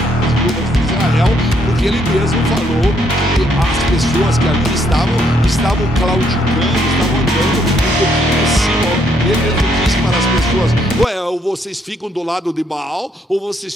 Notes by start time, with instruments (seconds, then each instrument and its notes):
Already playing: picked electric bass D#1, distorted electric guitar D#2
0.00 distorted electric guitar A#2
0.22 distorted electric guitar D#2 A#2
0.36 distorted electric guitar D#2 A#2
0.47 picked electric bass D#1, distorted electric guitar D#2 A#2, snare, china
0.74 picked electric bass D#1, distorted electric guitar D#2 A#2, kick
0.88 distorted electric guitar D#2 A#2
0.99 picked electric bass D#1, distorted electric guitar D#2 A#2, china
1.25 picked electric bass D#1, distorted electric guitar D#2 A#2, kick
1.39 distorted electric guitar D#2 A#2
1.51 picked electric bass D#1, distorted electric guitar D#2 A#2, kick, china
1.79 picked electric bass D#1, distorted electric guitar D#2 A#2, kick
1.92 distorted electric guitar D#2 A#2
2.04 picked electric bass D#1, distorted electric guitar D#2 A#2, china
2.32 distorted electric guitar D#2 A#2
2.45 distorted electric guitar D#2 A#2
2.57 picked electric bass D#1, distorted electric guitar D#2 A#2, snare, china
2.82 picked electric bass G#1, distorted electric guitar D#2 A#2, kick
2.98 distorted electric guitar D#2 A#2
3.08 picked electric bass F#1, distorted electric guitar F#2 C#3 F#3, china
3.36 picked electric bass C#2, distorted electric guitar F#2 C#3, kick
3.50 distorted electric guitar F#2 C#3
3.61 picked electric bass D#1, distorted electric guitar D#2 A#2, kick, china
3.65 distorted electric guitar D#3
3.88 picked electric bass D#1, distorted electric guitar D#2 A#2, kick
4.03 distorted electric guitar D#2 A#2
4.13 picked electric bass D#1, distorted electric guitar D#2 A#2, china
4.41 distorted electric guitar D#2 A#2
4.54 distorted electric guitar D#2 A#2
4.64 picked electric bass D#1, distorted electric guitar D#2 A#2, snare, china
4.92 picked electric bass D#1, distorted electric guitar D#2 A#2, kick
5.07 distorted electric guitar D#2 A#2
5.18 picked electric bass D#1, distorted electric guitar D#2 A#2, china
5.43 picked electric bass D#1, distorted electric guitar D#2 A#2, kick
5.58 distorted electric guitar D#2 A#2
5.69 picked electric bass D#1, distorted electric guitar D#2 A#2, kick, china
5.96 picked electric bass D#1, distorted electric guitar D#2 A#2, kick
6.08 distorted electric guitar D#2 A#2
6.21 picked electric bass E1, distorted electric guitar D#2 A#2, china
6.47 distorted electric guitar D#2 A#2
6.62 distorted electric guitar D#2 A#2
6.73 picked electric bass F1, distorted electric guitar F2 C3 F3, snare
7.00 picked electric bass G1, distorted electric guitar F2 C3, snare
7.14 distorted electric guitar F2 C3
7.27 picked electric bass F#1, distorted electric guitar F#2 C#3 F#3, snare
7.40 snare
7.51 picked electric bass F#1, distorted electric guitar F#2 C#3, snare
7.66 distorted electric guitar F#2 C#3, snare
7.78 picked electric bass D#1, distorted electric guitar D#2 A#2 D#3, kick, crash
8.32 crash
8.56 picked electric bass G#1, distorted electric guitar G#2 D#3 G#3, kick
8.81 picked electric bass D#1, distorted electric guitar D#2 A#2, snare, crash
8.96 picked electric bass D#1, distorted electric guitar D#2 A#2
9.06 picked electric bass D#1, distorted electric guitar D#2 A#2
9.20 picked electric bass D#1, distorted electric guitar D#2 A#2
9.33 picked electric bass D#1, distorted electric guitar D#2 A#2, crash
9.58 picked electric bass F#1, distorted electric guitar F#2 C#3 F#3, kick
9.86 picked electric bass D#1, distorted electric guitar D#2 A#2, kick, crash
9.97 picked electric bass D#1, distorted electric guitar D#2 A#2
10.09 picked electric bass B1, distorted electric guitar B2 F#3 B3
10.37 picked electric bass D#1, distorted electric guitar D#2 A#2, kick, crash
10.48 picked electric bass D#1, distorted electric guitar D#2 A#2
10.75 picked electric bass D#1, distorted electric guitar D#2 A#2
10.87 picked electric bass D#1, distorted electric guitar D#2, crash
10.91 distorted electric guitar A#2, snare